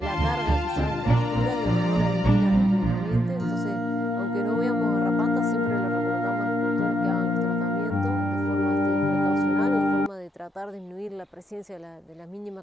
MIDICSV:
0, 0, Header, 1, 12, 480
1, 0, Start_track
1, 0, Key_signature, -2, "major"
1, 0, Tempo, 581395
1, 874, Time_signature, 4, 2, 24, 8
1, 3276, Tempo, 562852
1, 8473, End_track
2, 0, Start_track
2, 0, Title_t, "Violin section"
2, 0, Program_c, 0, 48
2, 0, Note_on_c, 0, 84, 65
2, 384, Note_off_c, 0, 84, 0
2, 399, Note_on_c, 0, 77, 64
2, 555, Note_off_c, 0, 77, 0
2, 566, Note_on_c, 0, 79, 59
2, 716, Note_off_c, 0, 79, 0
2, 722, Note_on_c, 0, 81, 63
2, 876, Note_off_c, 0, 81, 0
2, 883, Note_on_c, 0, 82, 73
2, 2537, Note_off_c, 0, 82, 0
2, 8473, End_track
3, 0, Start_track
3, 0, Title_t, "Flute section"
3, 0, Program_c, 1, 73
3, 2802, Note_on_c, 1, 77, 42
3, 6592, Note_off_c, 1, 77, 0
3, 6637, Note_on_c, 1, 79, 55
3, 8473, Note_off_c, 1, 79, 0
3, 8473, End_track
4, 0, Start_track
4, 0, Title_t, "Violin section"
4, 0, Program_c, 2, 48
4, 0, Note_on_c, 2, 81, 59
4, 850, Note_off_c, 2, 81, 0
4, 877, Note_on_c, 2, 74, 53
4, 2567, Note_off_c, 2, 74, 0
4, 8473, End_track
5, 0, Start_track
5, 0, Title_t, "Oboe"
5, 0, Program_c, 3, 68
5, 2807, Note_on_c, 3, 70, 42
5, 6595, Note_off_c, 3, 70, 0
5, 6632, Note_on_c, 3, 70, 54
5, 8473, Note_off_c, 3, 70, 0
5, 8473, End_track
6, 0, Start_track
6, 0, Title_t, "Clarinet"
6, 0, Program_c, 4, 71
6, 2810, Note_on_c, 4, 62, 43
6, 6597, Note_off_c, 4, 62, 0
6, 6634, Note_on_c, 4, 62, 52
6, 8473, Note_off_c, 4, 62, 0
6, 8473, End_track
7, 0, Start_track
7, 0, Title_t, "Harp"
7, 0, Program_c, 5, 46
7, 0, Note_on_c, 5, 50, 49
7, 0, Note_on_c, 5, 62, 41
7, 0, Note_on_c, 5, 65, 42
7, 0, Note_on_c, 5, 69, 39
7, 727, Note_on_c, 5, 46, 43
7, 756, Note_off_c, 5, 62, 0
7, 766, Note_on_c, 5, 62, 37
7, 791, Note_off_c, 5, 65, 0
7, 801, Note_on_c, 5, 65, 35
7, 820, Note_off_c, 5, 50, 0
7, 837, Note_on_c, 5, 70, 36
7, 875, Note_off_c, 5, 69, 0
7, 2750, Note_off_c, 5, 46, 0
7, 2806, Note_on_c, 5, 46, 42
7, 3032, Note_off_c, 5, 62, 0
7, 3042, Note_on_c, 5, 62, 34
7, 3265, Note_off_c, 5, 70, 0
7, 3275, Note_on_c, 5, 70, 34
7, 3511, Note_off_c, 5, 65, 0
7, 3522, Note_on_c, 5, 65, 36
7, 3766, Note_on_c, 5, 53, 37
7, 3991, Note_off_c, 5, 62, 0
7, 4001, Note_on_c, 5, 62, 32
7, 4236, Note_off_c, 5, 70, 0
7, 4246, Note_on_c, 5, 70, 38
7, 4473, Note_off_c, 5, 65, 0
7, 4483, Note_on_c, 5, 65, 35
7, 4709, Note_off_c, 5, 46, 0
7, 4720, Note_on_c, 5, 46, 50
7, 4952, Note_off_c, 5, 62, 0
7, 4963, Note_on_c, 5, 62, 39
7, 5186, Note_off_c, 5, 70, 0
7, 5196, Note_on_c, 5, 70, 43
7, 5423, Note_off_c, 5, 65, 0
7, 5433, Note_on_c, 5, 65, 45
7, 5662, Note_off_c, 5, 53, 0
7, 5673, Note_on_c, 5, 53, 44
7, 5905, Note_off_c, 5, 62, 0
7, 5916, Note_on_c, 5, 62, 36
7, 6138, Note_off_c, 5, 70, 0
7, 6149, Note_on_c, 5, 70, 43
7, 6376, Note_off_c, 5, 65, 0
7, 6386, Note_on_c, 5, 65, 38
7, 6625, Note_on_c, 5, 43, 54
7, 6646, Note_off_c, 5, 65, 0
7, 6647, Note_off_c, 5, 46, 0
7, 6647, Note_off_c, 5, 53, 0
7, 6847, Note_off_c, 5, 62, 0
7, 6857, Note_on_c, 5, 62, 43
7, 7089, Note_off_c, 5, 70, 0
7, 7099, Note_on_c, 5, 70, 43
7, 7338, Note_on_c, 5, 67, 41
7, 7577, Note_on_c, 5, 50, 45
7, 7808, Note_off_c, 5, 62, 0
7, 7818, Note_on_c, 5, 62, 37
7, 8043, Note_off_c, 5, 70, 0
7, 8053, Note_on_c, 5, 70, 37
7, 8294, Note_off_c, 5, 67, 0
7, 8473, Note_off_c, 5, 43, 0
7, 8473, Note_off_c, 5, 50, 0
7, 8473, Note_off_c, 5, 62, 0
7, 8473, Note_off_c, 5, 70, 0
7, 8473, End_track
8, 0, Start_track
8, 0, Title_t, "Viola section"
8, 0, Program_c, 6, 48
8, 0, Note_on_c, 6, 62, 54
8, 0, Note_on_c, 6, 65, 56
8, 138, Note_off_c, 6, 62, 0
8, 154, Note_on_c, 6, 60, 42
8, 220, Note_off_c, 6, 60, 0
8, 391, Note_on_c, 6, 62, 41
8, 458, Note_off_c, 6, 62, 0
8, 636, Note_on_c, 6, 60, 41
8, 702, Note_off_c, 6, 60, 0
8, 879, Note_on_c, 6, 62, 57
8, 1103, Note_off_c, 6, 62, 0
8, 1115, Note_on_c, 6, 60, 36
8, 1181, Note_off_c, 6, 60, 0
8, 1365, Note_on_c, 6, 62, 35
8, 1431, Note_off_c, 6, 62, 0
8, 1608, Note_on_c, 6, 58, 35
8, 1674, Note_off_c, 6, 58, 0
8, 1857, Note_on_c, 6, 62, 58
8, 2074, Note_off_c, 6, 62, 0
8, 2094, Note_on_c, 6, 60, 41
8, 2160, Note_off_c, 6, 60, 0
8, 2328, Note_on_c, 6, 62, 38
8, 2394, Note_off_c, 6, 62, 0
8, 2571, Note_on_c, 6, 58, 40
8, 2637, Note_off_c, 6, 58, 0
8, 2639, Note_off_c, 6, 65, 0
8, 8473, End_track
9, 0, Start_track
9, 0, Title_t, "French horn section"
9, 0, Program_c, 7, 60
9, 2805, Note_on_c, 7, 58, 49
9, 6594, Note_off_c, 7, 58, 0
9, 6636, Note_on_c, 7, 55, 67
9, 8473, Note_off_c, 7, 55, 0
9, 8473, End_track
10, 0, Start_track
10, 0, Title_t, "Cello section"
10, 0, Program_c, 8, 48
10, 159, Note_on_c, 8, 50, 41
10, 225, Note_off_c, 8, 50, 0
10, 400, Note_on_c, 8, 50, 39
10, 466, Note_off_c, 8, 50, 0
10, 641, Note_on_c, 8, 50, 40
10, 707, Note_off_c, 8, 50, 0
10, 875, Note_on_c, 8, 46, 57
10, 941, Note_off_c, 8, 46, 0
10, 1122, Note_on_c, 8, 46, 39
10, 1188, Note_off_c, 8, 46, 0
10, 1370, Note_on_c, 8, 53, 49
10, 1817, Note_off_c, 8, 53, 0
10, 1847, Note_on_c, 8, 55, 53
10, 2315, Note_off_c, 8, 55, 0
10, 2324, Note_on_c, 8, 53, 39
10, 2795, Note_off_c, 8, 53, 0
10, 8473, End_track
11, 0, Start_track
11, 0, Title_t, "Double bass section"
11, 0, Program_c, 10, 48
11, 158, Note_on_c, 10, 38, 38
11, 224, Note_off_c, 10, 38, 0
11, 394, Note_on_c, 10, 38, 38
11, 460, Note_off_c, 10, 38, 0
11, 637, Note_on_c, 10, 38, 39
11, 703, Note_off_c, 10, 38, 0
11, 880, Note_on_c, 10, 34, 54
11, 946, Note_off_c, 10, 34, 0
11, 1127, Note_on_c, 10, 34, 38
11, 1193, Note_off_c, 10, 34, 0
11, 1371, Note_on_c, 10, 34, 33
11, 1437, Note_off_c, 10, 34, 0
11, 1618, Note_on_c, 10, 34, 40
11, 1684, Note_off_c, 10, 34, 0
11, 1858, Note_on_c, 10, 34, 54
11, 1924, Note_off_c, 10, 34, 0
11, 2095, Note_on_c, 10, 34, 41
11, 2161, Note_off_c, 10, 34, 0
11, 2338, Note_on_c, 10, 34, 38
11, 2404, Note_off_c, 10, 34, 0
11, 2580, Note_on_c, 10, 34, 39
11, 2646, Note_off_c, 10, 34, 0
11, 8473, End_track
12, 0, Start_track
12, 0, Title_t, "Drums"
12, 2805, Note_on_c, 9, 81, 25
12, 2888, Note_off_c, 9, 81, 0
12, 8473, End_track
0, 0, End_of_file